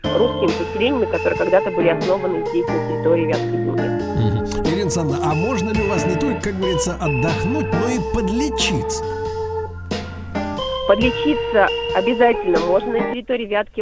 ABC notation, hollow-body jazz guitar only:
X:1
M:4/4
L:1/8
Q:"Swing" 1/4=91
K:Fmix
V:1 name="Hollow-body jazz guitar"
[E,A,D] z4 [E,A,D] z2 | [_A,DG]3 [A,D]3 z2 | z2 [E,A,D] z4 [B,EG] | z6 z [_A,DG] |
z6 z [_A,DG] |]